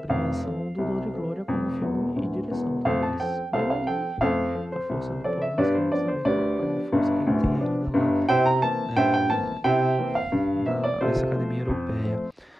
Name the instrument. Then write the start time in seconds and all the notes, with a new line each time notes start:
upright piano
0.09 F1 F2 F5
0.44 F3 C4 A4
0.78 C2 C3
1.13 F3 C4 A4
1.48 F1 F2
1.82 E1 E2
2.16 D1 D2
2.51 E1 E2
2.85 F2 A3 A4 C5 F5
3.03 A5
3.20 F3 C4 A4 G5
3.53 C2 A4 C5 F5
3.70 F5
3.87 F3 C4 A4 G5
4.21 F2 A3 A4 C5 F5
4.55 F3 C4 A4
4.72 C5
4.90 C2
5.24 F3 C4 A4 D5
5.41 E5
5.58 G2 B3 G4 B4 D5
5.75 C5
5.91 F3 B3 D4 D5
6.08 C5
6.25 D2 G4 B4 D5
6.59 F3 B3 D4
6.92 G1 G2
7.26 D1 D2
7.60 F3 B3 D4
7.94 G1 G2
8.29 C3 E4 C5 E5 G5
8.46 A#5
8.62 E3 A#3 C4 A5
8.97 G2 C5 E5 G5
9.14 G5
9.30 E3 A#3 C4 A5
9.64 C3 E4 C5 E5 G5
9.98 E3 A#3 C4
10.15 F5
10.32 G2
10.66 E3 A#3 C4 E5
10.84 D5
11.01 C3 F4 A4 C5
11.35 F3 A3 C4
11.70 F2
12.04 F3 A3 C4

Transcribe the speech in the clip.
premiação do Dor e Glória como filme e direção, talvez. Mas aí, a força do Polanski, vamos saber qual é a força que ele tem ainda lá é, na, nessa academia europeia.